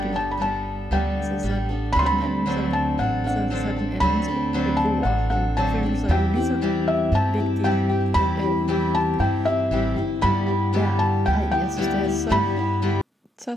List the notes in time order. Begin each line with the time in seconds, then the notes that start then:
Already playing: G1 G2 D3 G3 B3 D4 A4 G5
0.13 G3 B3 D4 A4 A5
0.31 B5
0.39 G3 B3 D4 A4 A5
0.91 D2 G2 D3 G3 B3 D4 A4 G5
1.43 A1 G3 B3 D4 A4
1.69 G3 B3 D4 A4
1.93 D2 D3 F#3 C4 D4 A4 B5
1.99 C6
2.06 B5
2.20 C4 D4 A4
2.46 D3 F#3 C4 D4 A4
2.73 A5
2.98 A1 F#3 C4 D4 A4 F#5
3.24 C4 D4 A4 F#5
3.50 D3 F#3 C4 D4 A4
3.76 C4 D4 A4
4.00 D2 D3 F#3 C4 D4 A4 B5
4.28 C4 D4 A4
4.53 D3 F#3 C4 D4 A4
4.77 A5
5.03 A1 F#3 C4 D4 A4 F#5
5.30 C4 D4 A4 F#5
5.57 D3 F#3 C4 D4 A4 A5
5.83 C4 D4 A4
6.09 E2 E3 G3 C4 E4 G4 G5
6.35 C4 E4 G4
6.61 E3 G3 C4 E4 G4
6.88 E5
7.12 G2 G3 C4 E4 G4 A5
7.38 C4 E4 G4
7.64 E3 G3 C4 E4 G4 G5
7.89 C4 E4 G4
8.14 E2 E3 G3 C4 E4 G4 B5
8.41 C4 E4 G4
8.68 E3 G3 C4 E4 G4
8.95 A5
9.19 G2 G3 C4 E4 G4 G5
9.45 C4 E4 G4 E5
9.71 A1 E3 G3 C4 E4 G4
9.96 G1 C4 E4 G4
10.21 G2 D3 G3 B3 E4 G4 B5
10.46 G3 B3 E4 G4
10.73 G2 D3 G3 B3 E4 G4
10.99 A5
11.25 D2 G3 B3 E4 G4 G5
11.51 G3 B3 E4 G4 G5
11.76 G2 D3 G3 B3 E4 G4
12.04 G3 B3 E4 G4
12.29 G2 D3 G3 B3 E4 G4 B5
12.56 G3 B3 E4 G4
12.82 G2 D3 G3 B3 E4 G4